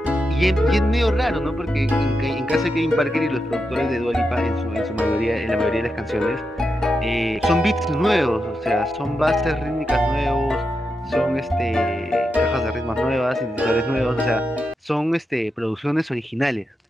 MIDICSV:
0, 0, Header, 1, 5, 480
1, 0, Start_track
1, 0, Tempo, 614754
1, 42, Time_signature, 4, 2, 24, 8
1, 11506, End_track
2, 0, Start_track
2, 0, Title_t, "Ukulele"
2, 0, Program_c, 0, 24
2, 0, Note_on_c, 0, 64, 64
2, 0, Note_on_c, 0, 68, 71
2, 408, Note_off_c, 0, 64, 0
2, 439, Note_on_c, 0, 73, 86
2, 441, Note_off_c, 0, 68, 0
2, 444, Note_on_c, 0, 70, 66
2, 802, Note_off_c, 0, 70, 0
2, 837, Note_off_c, 0, 73, 0
2, 840, Note_on_c, 0, 71, 79
2, 846, Note_on_c, 0, 68, 63
2, 1762, Note_off_c, 0, 71, 0
2, 1765, Note_off_c, 0, 68, 0
2, 1974, Note_on_c, 0, 70, 95
2, 1987, Note_on_c, 0, 64, 72
2, 2256, Note_off_c, 0, 64, 0
2, 2267, Note_off_c, 0, 70, 0
2, 2270, Note_on_c, 0, 73, 88
2, 2277, Note_on_c, 0, 70, 69
2, 2721, Note_off_c, 0, 70, 0
2, 2749, Note_off_c, 0, 73, 0
2, 2752, Note_on_c, 0, 76, 93
2, 2762, Note_on_c, 0, 73, 63
2, 2923, Note_off_c, 0, 73, 0
2, 2931, Note_off_c, 0, 76, 0
2, 2934, Note_on_c, 0, 78, 95
2, 2948, Note_on_c, 0, 73, 76
2, 3014, Note_off_c, 0, 78, 0
2, 3026, Note_off_c, 0, 73, 0
2, 3237, Note_on_c, 0, 76, 94
2, 3252, Note_on_c, 0, 73, 71
2, 3688, Note_off_c, 0, 73, 0
2, 3711, Note_off_c, 0, 76, 0
2, 3714, Note_on_c, 0, 75, 86
2, 3732, Note_on_c, 0, 71, 70
2, 3762, Note_off_c, 0, 75, 0
2, 3778, Note_off_c, 0, 71, 0
2, 3896, Note_on_c, 0, 74, 90
2, 3913, Note_on_c, 0, 70, 75
2, 4029, Note_off_c, 0, 74, 0
2, 4029, Note_on_c, 0, 73, 90
2, 4264, Note_off_c, 0, 70, 0
2, 4286, Note_on_c, 0, 75, 79
2, 4293, Note_off_c, 0, 73, 0
2, 4303, Note_on_c, 0, 71, 61
2, 4373, Note_on_c, 0, 74, 88
2, 4375, Note_off_c, 0, 71, 0
2, 4375, Note_off_c, 0, 75, 0
2, 4389, Note_on_c, 0, 70, 69
2, 4506, Note_off_c, 0, 74, 0
2, 4506, Note_on_c, 0, 73, 88
2, 4742, Note_off_c, 0, 70, 0
2, 4755, Note_on_c, 0, 71, 81
2, 4772, Note_off_c, 0, 73, 0
2, 4775, Note_on_c, 0, 68, 64
2, 4850, Note_off_c, 0, 71, 0
2, 4850, Note_on_c, 0, 73, 85
2, 4851, Note_off_c, 0, 68, 0
2, 4869, Note_on_c, 0, 70, 69
2, 5137, Note_off_c, 0, 70, 0
2, 5149, Note_on_c, 0, 80, 91
2, 5157, Note_off_c, 0, 73, 0
2, 5171, Note_on_c, 0, 76, 72
2, 5325, Note_off_c, 0, 80, 0
2, 5328, Note_off_c, 0, 76, 0
2, 5328, Note_on_c, 0, 80, 104
2, 5349, Note_on_c, 0, 75, 83
2, 5414, Note_off_c, 0, 80, 0
2, 5414, Note_on_c, 0, 79, 104
2, 5787, Note_off_c, 0, 75, 0
2, 5803, Note_off_c, 0, 79, 0
2, 5806, Note_on_c, 0, 79, 104
2, 5824, Note_on_c, 0, 75, 78
2, 5892, Note_off_c, 0, 79, 0
2, 5892, Note_on_c, 0, 78, 104
2, 6264, Note_off_c, 0, 75, 0
2, 6275, Note_off_c, 0, 78, 0
2, 6278, Note_on_c, 0, 76, 90
2, 6306, Note_on_c, 0, 71, 71
2, 6745, Note_off_c, 0, 71, 0
2, 6756, Note_off_c, 0, 76, 0
2, 6759, Note_on_c, 0, 80, 87
2, 6782, Note_on_c, 0, 76, 74
2, 7223, Note_off_c, 0, 76, 0
2, 7235, Note_off_c, 0, 80, 0
2, 7238, Note_on_c, 0, 78, 106
2, 7257, Note_on_c, 0, 75, 83
2, 7700, Note_off_c, 0, 75, 0
2, 7718, Note_off_c, 0, 78, 0
2, 7721, Note_on_c, 0, 77, 97
2, 7741, Note_on_c, 0, 74, 79
2, 8171, Note_off_c, 0, 77, 0
2, 8181, Note_off_c, 0, 74, 0
2, 8201, Note_on_c, 0, 76, 90
2, 8223, Note_on_c, 0, 70, 65
2, 8662, Note_off_c, 0, 70, 0
2, 8681, Note_off_c, 0, 76, 0
2, 8684, Note_on_c, 0, 74, 84
2, 8703, Note_on_c, 0, 70, 64
2, 9142, Note_off_c, 0, 70, 0
2, 9163, Note_on_c, 0, 72, 91
2, 9178, Note_off_c, 0, 74, 0
2, 9181, Note_on_c, 0, 65, 72
2, 9450, Note_off_c, 0, 65, 0
2, 9463, Note_on_c, 0, 74, 81
2, 9470, Note_off_c, 0, 72, 0
2, 9479, Note_on_c, 0, 70, 66
2, 9639, Note_off_c, 0, 70, 0
2, 9641, Note_off_c, 0, 74, 0
2, 9644, Note_on_c, 0, 75, 91
2, 9659, Note_on_c, 0, 70, 70
2, 10099, Note_off_c, 0, 70, 0
2, 10126, Note_off_c, 0, 75, 0
2, 10129, Note_on_c, 0, 76, 87
2, 10141, Note_on_c, 0, 70, 69
2, 10410, Note_off_c, 0, 70, 0
2, 10422, Note_off_c, 0, 76, 0
2, 10425, Note_on_c, 0, 75, 79
2, 10442, Note_on_c, 0, 71, 62
2, 10473, Note_off_c, 0, 75, 0
2, 10488, Note_off_c, 0, 71, 0
2, 10613, Note_on_c, 0, 73, 81
2, 10625, Note_on_c, 0, 70, 58
2, 11354, Note_off_c, 0, 73, 0
2, 11360, Note_off_c, 0, 70, 0
2, 11506, End_track
3, 0, Start_track
3, 0, Title_t, "Steel-string acoustic guitar"
3, 0, Program_c, 1, 25
3, 0, Note_on_c, 1, 66, 75
3, 50, Note_on_c, 1, 64, 87
3, 99, Note_off_c, 1, 66, 0
3, 1474, Note_on_c, 1, 68, 95
3, 1533, Note_off_c, 1, 64, 0
3, 1945, Note_off_c, 1, 68, 0
3, 1948, Note_on_c, 1, 70, 98
3, 3848, Note_off_c, 1, 70, 0
3, 3891, Note_on_c, 1, 70, 92
3, 5597, Note_off_c, 1, 70, 0
3, 5800, Note_on_c, 1, 71, 99
3, 7720, Note_on_c, 1, 69, 91
3, 7779, Note_off_c, 1, 71, 0
3, 9635, Note_on_c, 1, 68, 95
3, 9698, Note_off_c, 1, 69, 0
3, 10600, Note_off_c, 1, 68, 0
3, 10603, Note_on_c, 1, 70, 97
3, 11078, Note_off_c, 1, 70, 0
3, 11087, Note_on_c, 1, 70, 88
3, 11362, Note_off_c, 1, 70, 0
3, 11384, Note_on_c, 1, 67, 84
3, 11506, Note_off_c, 1, 67, 0
3, 11506, End_track
4, 0, Start_track
4, 0, Title_t, "Ukulele"
4, 0, Program_c, 2, 24
4, 42, Note_on_c, 2, 68, 72
4, 52, Note_on_c, 2, 61, 73
4, 54, Note_on_c, 2, 64, 76
4, 56, Note_on_c, 2, 71, 76
4, 329, Note_off_c, 2, 71, 0
4, 339, Note_off_c, 2, 64, 0
4, 339, Note_on_c, 2, 71, 51
4, 342, Note_off_c, 2, 68, 0
4, 343, Note_off_c, 2, 61, 0
4, 348, Note_on_c, 2, 64, 48
4, 353, Note_on_c, 2, 61, 41
4, 517, Note_off_c, 2, 61, 0
4, 522, Note_off_c, 2, 71, 0
4, 523, Note_off_c, 2, 64, 0
4, 525, Note_on_c, 2, 68, 71
4, 526, Note_on_c, 2, 61, 75
4, 533, Note_on_c, 2, 64, 80
4, 824, Note_off_c, 2, 68, 0
4, 825, Note_off_c, 2, 61, 0
4, 825, Note_off_c, 2, 64, 0
4, 828, Note_on_c, 2, 71, 50
4, 835, Note_on_c, 2, 64, 46
4, 844, Note_on_c, 2, 61, 43
4, 1000, Note_off_c, 2, 61, 0
4, 1003, Note_on_c, 2, 68, 55
4, 1007, Note_off_c, 2, 64, 0
4, 1007, Note_off_c, 2, 71, 0
4, 1009, Note_on_c, 2, 61, 60
4, 1016, Note_on_c, 2, 64, 64
4, 1020, Note_on_c, 2, 71, 68
4, 1296, Note_off_c, 2, 71, 0
4, 1303, Note_off_c, 2, 64, 0
4, 1304, Note_off_c, 2, 68, 0
4, 1305, Note_on_c, 2, 71, 48
4, 1307, Note_off_c, 2, 61, 0
4, 1313, Note_on_c, 2, 64, 46
4, 1319, Note_on_c, 2, 61, 41
4, 1482, Note_off_c, 2, 61, 0
4, 1482, Note_off_c, 2, 64, 0
4, 1486, Note_off_c, 2, 71, 0
4, 1487, Note_on_c, 2, 68, 93
4, 1491, Note_on_c, 2, 61, 96
4, 1492, Note_on_c, 2, 64, 97
4, 1497, Note_on_c, 2, 71, 93
4, 1778, Note_off_c, 2, 71, 0
4, 1785, Note_off_c, 2, 64, 0
4, 1786, Note_off_c, 2, 68, 0
4, 1787, Note_on_c, 2, 71, 61
4, 1788, Note_off_c, 2, 61, 0
4, 1794, Note_on_c, 2, 64, 55
4, 1802, Note_on_c, 2, 61, 49
4, 1962, Note_off_c, 2, 61, 0
4, 1965, Note_off_c, 2, 64, 0
4, 1968, Note_off_c, 2, 71, 0
4, 1972, Note_on_c, 2, 61, 78
4, 1972, Note_on_c, 2, 70, 74
4, 1975, Note_on_c, 2, 64, 79
4, 1980, Note_on_c, 2, 73, 82
4, 2269, Note_off_c, 2, 61, 0
4, 2269, Note_off_c, 2, 70, 0
4, 2269, Note_off_c, 2, 73, 0
4, 2270, Note_off_c, 2, 64, 0
4, 2279, Note_on_c, 2, 73, 51
4, 2287, Note_on_c, 2, 64, 44
4, 2292, Note_on_c, 2, 61, 46
4, 2449, Note_off_c, 2, 61, 0
4, 2449, Note_off_c, 2, 64, 0
4, 2451, Note_on_c, 2, 70, 73
4, 2454, Note_off_c, 2, 73, 0
4, 2458, Note_on_c, 2, 61, 73
4, 2458, Note_on_c, 2, 64, 87
4, 2462, Note_on_c, 2, 73, 87
4, 2744, Note_off_c, 2, 73, 0
4, 2748, Note_off_c, 2, 70, 0
4, 2749, Note_off_c, 2, 64, 0
4, 2752, Note_off_c, 2, 61, 0
4, 2753, Note_on_c, 2, 73, 57
4, 2758, Note_on_c, 2, 64, 51
4, 2768, Note_on_c, 2, 61, 44
4, 2921, Note_off_c, 2, 61, 0
4, 2924, Note_on_c, 2, 70, 58
4, 2928, Note_off_c, 2, 64, 0
4, 2930, Note_on_c, 2, 61, 58
4, 2931, Note_off_c, 2, 73, 0
4, 2937, Note_on_c, 2, 64, 62
4, 2941, Note_on_c, 2, 73, 64
4, 3218, Note_off_c, 2, 73, 0
4, 3225, Note_off_c, 2, 70, 0
4, 3227, Note_on_c, 2, 73, 50
4, 3228, Note_off_c, 2, 61, 0
4, 3229, Note_off_c, 2, 64, 0
4, 3239, Note_on_c, 2, 64, 48
4, 3249, Note_on_c, 2, 61, 45
4, 3400, Note_off_c, 2, 61, 0
4, 3403, Note_off_c, 2, 64, 0
4, 3405, Note_off_c, 2, 73, 0
4, 3408, Note_on_c, 2, 70, 86
4, 3409, Note_on_c, 2, 61, 88
4, 3412, Note_on_c, 2, 64, 82
4, 3414, Note_on_c, 2, 73, 94
4, 3696, Note_off_c, 2, 73, 0
4, 3705, Note_on_c, 2, 73, 51
4, 3707, Note_off_c, 2, 64, 0
4, 3707, Note_off_c, 2, 70, 0
4, 3708, Note_off_c, 2, 61, 0
4, 3717, Note_on_c, 2, 64, 47
4, 3725, Note_on_c, 2, 61, 39
4, 3887, Note_off_c, 2, 73, 0
4, 3891, Note_on_c, 2, 70, 73
4, 3892, Note_off_c, 2, 61, 0
4, 3893, Note_off_c, 2, 64, 0
4, 3895, Note_on_c, 2, 63, 74
4, 3899, Note_on_c, 2, 67, 77
4, 3900, Note_on_c, 2, 73, 85
4, 4179, Note_off_c, 2, 73, 0
4, 4185, Note_off_c, 2, 67, 0
4, 4189, Note_off_c, 2, 70, 0
4, 4189, Note_on_c, 2, 73, 53
4, 4190, Note_off_c, 2, 63, 0
4, 4194, Note_on_c, 2, 67, 48
4, 4200, Note_on_c, 2, 63, 40
4, 4360, Note_off_c, 2, 63, 0
4, 4363, Note_off_c, 2, 67, 0
4, 4363, Note_on_c, 2, 70, 70
4, 4366, Note_off_c, 2, 73, 0
4, 4370, Note_on_c, 2, 63, 68
4, 4373, Note_on_c, 2, 67, 66
4, 4376, Note_on_c, 2, 73, 80
4, 4656, Note_off_c, 2, 73, 0
4, 4658, Note_off_c, 2, 67, 0
4, 4664, Note_off_c, 2, 70, 0
4, 4665, Note_on_c, 2, 73, 52
4, 4666, Note_off_c, 2, 63, 0
4, 4667, Note_on_c, 2, 67, 47
4, 4675, Note_on_c, 2, 63, 39
4, 4836, Note_off_c, 2, 63, 0
4, 4838, Note_on_c, 2, 70, 57
4, 4840, Note_off_c, 2, 67, 0
4, 4844, Note_off_c, 2, 73, 0
4, 4846, Note_on_c, 2, 63, 60
4, 4849, Note_on_c, 2, 67, 62
4, 4854, Note_on_c, 2, 73, 66
4, 5128, Note_off_c, 2, 73, 0
4, 5137, Note_on_c, 2, 73, 52
4, 5142, Note_off_c, 2, 70, 0
4, 5146, Note_off_c, 2, 63, 0
4, 5147, Note_off_c, 2, 67, 0
4, 5159, Note_on_c, 2, 63, 42
4, 5314, Note_off_c, 2, 63, 0
4, 5321, Note_on_c, 2, 70, 76
4, 5323, Note_off_c, 2, 73, 0
4, 5324, Note_on_c, 2, 63, 73
4, 5331, Note_on_c, 2, 67, 85
4, 5333, Note_on_c, 2, 73, 90
4, 5611, Note_off_c, 2, 73, 0
4, 5618, Note_off_c, 2, 67, 0
4, 5620, Note_on_c, 2, 73, 47
4, 5623, Note_off_c, 2, 70, 0
4, 5625, Note_off_c, 2, 63, 0
4, 5627, Note_on_c, 2, 67, 45
4, 5638, Note_on_c, 2, 63, 42
4, 5800, Note_off_c, 2, 63, 0
4, 5800, Note_on_c, 2, 71, 79
4, 5803, Note_on_c, 2, 64, 66
4, 5804, Note_off_c, 2, 73, 0
4, 5807, Note_off_c, 2, 67, 0
4, 5808, Note_on_c, 2, 75, 78
4, 5810, Note_on_c, 2, 68, 80
4, 6098, Note_off_c, 2, 75, 0
4, 6103, Note_off_c, 2, 71, 0
4, 6104, Note_off_c, 2, 64, 0
4, 6106, Note_off_c, 2, 68, 0
4, 6107, Note_on_c, 2, 75, 50
4, 6115, Note_on_c, 2, 68, 45
4, 6121, Note_on_c, 2, 64, 40
4, 6282, Note_off_c, 2, 75, 0
4, 6284, Note_off_c, 2, 64, 0
4, 6285, Note_off_c, 2, 68, 0
4, 6285, Note_on_c, 2, 71, 69
4, 6293, Note_on_c, 2, 64, 73
4, 6294, Note_on_c, 2, 68, 83
4, 6579, Note_off_c, 2, 68, 0
4, 6585, Note_off_c, 2, 64, 0
4, 6585, Note_off_c, 2, 71, 0
4, 6588, Note_on_c, 2, 68, 46
4, 6598, Note_on_c, 2, 64, 46
4, 6758, Note_off_c, 2, 64, 0
4, 6759, Note_on_c, 2, 71, 53
4, 6764, Note_off_c, 2, 68, 0
4, 6767, Note_on_c, 2, 64, 60
4, 6773, Note_on_c, 2, 68, 63
4, 7061, Note_off_c, 2, 68, 0
4, 7061, Note_off_c, 2, 71, 0
4, 7065, Note_off_c, 2, 64, 0
4, 7070, Note_on_c, 2, 68, 46
4, 7079, Note_on_c, 2, 64, 42
4, 7234, Note_off_c, 2, 64, 0
4, 7239, Note_off_c, 2, 68, 0
4, 7241, Note_on_c, 2, 71, 83
4, 7243, Note_on_c, 2, 64, 79
4, 7249, Note_on_c, 2, 68, 78
4, 7249, Note_on_c, 2, 75, 85
4, 7526, Note_off_c, 2, 75, 0
4, 7532, Note_off_c, 2, 71, 0
4, 7535, Note_off_c, 2, 68, 0
4, 7535, Note_on_c, 2, 75, 52
4, 7541, Note_off_c, 2, 64, 0
4, 7544, Note_on_c, 2, 68, 46
4, 7551, Note_on_c, 2, 64, 42
4, 7712, Note_off_c, 2, 75, 0
4, 7715, Note_off_c, 2, 68, 0
4, 7715, Note_on_c, 2, 74, 74
4, 7718, Note_on_c, 2, 65, 71
4, 7721, Note_on_c, 2, 77, 76
4, 7728, Note_off_c, 2, 64, 0
4, 8001, Note_off_c, 2, 77, 0
4, 8011, Note_on_c, 2, 77, 52
4, 8016, Note_off_c, 2, 65, 0
4, 8019, Note_off_c, 2, 74, 0
4, 8026, Note_on_c, 2, 65, 39
4, 8190, Note_off_c, 2, 65, 0
4, 8197, Note_on_c, 2, 74, 72
4, 8198, Note_off_c, 2, 77, 0
4, 8200, Note_on_c, 2, 65, 74
4, 8499, Note_off_c, 2, 74, 0
4, 8501, Note_off_c, 2, 65, 0
4, 8513, Note_on_c, 2, 65, 40
4, 8678, Note_off_c, 2, 65, 0
4, 8682, Note_on_c, 2, 74, 62
4, 8687, Note_on_c, 2, 65, 65
4, 8696, Note_on_c, 2, 77, 65
4, 8981, Note_off_c, 2, 77, 0
4, 8982, Note_off_c, 2, 74, 0
4, 8984, Note_off_c, 2, 65, 0
4, 8990, Note_on_c, 2, 77, 51
4, 9005, Note_on_c, 2, 65, 40
4, 9167, Note_off_c, 2, 77, 0
4, 9169, Note_off_c, 2, 65, 0
4, 9170, Note_on_c, 2, 74, 85
4, 9178, Note_on_c, 2, 65, 82
4, 9186, Note_on_c, 2, 77, 91
4, 9454, Note_off_c, 2, 77, 0
4, 9463, Note_on_c, 2, 77, 51
4, 9465, Note_off_c, 2, 74, 0
4, 9466, Note_off_c, 2, 65, 0
4, 9476, Note_on_c, 2, 65, 44
4, 9640, Note_on_c, 2, 70, 77
4, 9643, Note_off_c, 2, 77, 0
4, 9647, Note_off_c, 2, 65, 0
4, 9649, Note_on_c, 2, 68, 82
4, 9650, Note_on_c, 2, 63, 82
4, 9654, Note_on_c, 2, 75, 81
4, 9922, Note_off_c, 2, 75, 0
4, 9932, Note_on_c, 2, 75, 48
4, 9934, Note_off_c, 2, 68, 0
4, 9940, Note_off_c, 2, 70, 0
4, 9942, Note_off_c, 2, 63, 0
4, 9944, Note_on_c, 2, 68, 47
4, 9951, Note_on_c, 2, 63, 41
4, 10117, Note_off_c, 2, 68, 0
4, 10117, Note_off_c, 2, 75, 0
4, 10118, Note_on_c, 2, 70, 74
4, 10126, Note_on_c, 2, 68, 77
4, 10127, Note_off_c, 2, 63, 0
4, 10409, Note_on_c, 2, 75, 50
4, 10412, Note_off_c, 2, 68, 0
4, 10418, Note_off_c, 2, 70, 0
4, 10421, Note_on_c, 2, 68, 48
4, 10426, Note_on_c, 2, 63, 43
4, 10590, Note_off_c, 2, 68, 0
4, 10593, Note_off_c, 2, 63, 0
4, 10594, Note_on_c, 2, 70, 54
4, 10596, Note_off_c, 2, 75, 0
4, 10602, Note_on_c, 2, 63, 63
4, 10609, Note_on_c, 2, 67, 64
4, 10612, Note_on_c, 2, 75, 67
4, 10880, Note_off_c, 2, 75, 0
4, 10889, Note_off_c, 2, 67, 0
4, 10889, Note_on_c, 2, 75, 57
4, 10895, Note_off_c, 2, 70, 0
4, 10896, Note_off_c, 2, 63, 0
4, 10898, Note_on_c, 2, 67, 46
4, 10905, Note_on_c, 2, 63, 41
4, 11063, Note_off_c, 2, 63, 0
4, 11064, Note_off_c, 2, 67, 0
4, 11066, Note_off_c, 2, 75, 0
4, 11067, Note_on_c, 2, 70, 89
4, 11073, Note_on_c, 2, 63, 88
4, 11073, Note_on_c, 2, 67, 89
4, 11076, Note_on_c, 2, 75, 93
4, 11361, Note_off_c, 2, 75, 0
4, 11368, Note_off_c, 2, 67, 0
4, 11371, Note_on_c, 2, 75, 56
4, 11373, Note_off_c, 2, 70, 0
4, 11375, Note_off_c, 2, 63, 0
4, 11377, Note_on_c, 2, 67, 57
4, 11386, Note_on_c, 2, 63, 43
4, 11506, Note_off_c, 2, 63, 0
4, 11506, Note_off_c, 2, 67, 0
4, 11506, Note_off_c, 2, 75, 0
4, 11506, End_track
5, 0, Start_track
5, 0, Title_t, "Upright bass"
5, 0, Program_c, 3, 32
5, 35, Note_on_c, 3, 37, 91
5, 1002, Note_off_c, 3, 37, 0
5, 1002, Note_on_c, 3, 32, 88
5, 1197, Note_off_c, 3, 32, 0
5, 1303, Note_on_c, 3, 32, 94
5, 1734, Note_off_c, 3, 32, 0
5, 1965, Note_on_c, 3, 34, 89
5, 2927, Note_off_c, 3, 34, 0
5, 2927, Note_on_c, 3, 40, 86
5, 3121, Note_off_c, 3, 40, 0
5, 3228, Note_on_c, 3, 40, 88
5, 3658, Note_off_c, 3, 40, 0
5, 3885, Note_on_c, 3, 39, 93
5, 4844, Note_off_c, 3, 39, 0
5, 4844, Note_on_c, 3, 34, 79
5, 5040, Note_off_c, 3, 34, 0
5, 5138, Note_on_c, 3, 34, 90
5, 5570, Note_off_c, 3, 34, 0
5, 5802, Note_on_c, 3, 40, 94
5, 6762, Note_off_c, 3, 40, 0
5, 6762, Note_on_c, 3, 35, 79
5, 6957, Note_off_c, 3, 35, 0
5, 7065, Note_on_c, 3, 35, 94
5, 7494, Note_off_c, 3, 35, 0
5, 7728, Note_on_c, 3, 34, 88
5, 8687, Note_off_c, 3, 34, 0
5, 8687, Note_on_c, 3, 41, 79
5, 8880, Note_off_c, 3, 41, 0
5, 8979, Note_on_c, 3, 41, 89
5, 9409, Note_off_c, 3, 41, 0
5, 9648, Note_on_c, 3, 39, 91
5, 10270, Note_off_c, 3, 39, 0
5, 10603, Note_on_c, 3, 39, 81
5, 10797, Note_off_c, 3, 39, 0
5, 10901, Note_on_c, 3, 34, 85
5, 11330, Note_off_c, 3, 34, 0
5, 11506, End_track
0, 0, End_of_file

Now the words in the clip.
y es, medio raro, ¿no? Porque en, en caso de Kevin Parker y los productores de Dua Lipa, en su, en su mayoría, en la mayoría de las canciones, eh, son beats nuevos, o sea, son bases rítmicas nuevos, son este cajas de ritmos nuevas, sintetizadores nuevos, o sea, son este, producciones originales,